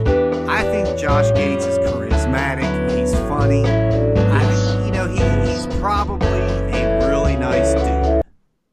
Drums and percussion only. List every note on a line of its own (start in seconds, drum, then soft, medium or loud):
0.06 kick medium
0.06 snare soft
0.32 cross-stick medium
0.32 snare soft
0.58 snare soft
0.83 kick soft
0.83 snare soft
1.08 kick medium
1.08 cross-stick medium
1.08 snare soft
1.34 snare soft
1.60 snare soft
1.85 kick soft
1.85 snare soft
2.11 kick medium
2.11 cross-stick medium
2.11 snare soft
2.36 snare soft
2.62 cross-stick medium
2.62 snare soft
2.88 kick soft
2.88 snare soft
3.13 kick medium
3.13 snare soft
3.39 snare soft
3.64 cross-stick medium
3.64 snare soft
3.90 kick soft
3.90 snare soft
4.15 kick medium
4.15 snare soft
4.41 cross-stick medium
4.41 snare soft
4.67 snare soft
4.92 kick soft
4.92 snare soft
5.18 kick medium
5.18 cross-stick medium
5.18 snare soft
5.44 snare soft
5.69 snare soft
5.95 kick soft
5.95 snare soft
6.21 kick medium
6.21 cross-stick medium
6.21 snare soft
6.47 snare soft
6.73 cross-stick medium
6.73 snare soft
6.99 kick soft
6.99 snare soft
7.25 kick medium
7.25 snare soft
7.51 snare soft
7.76 cross-stick medium
7.76 snare soft
8.02 kick soft
8.02 snare soft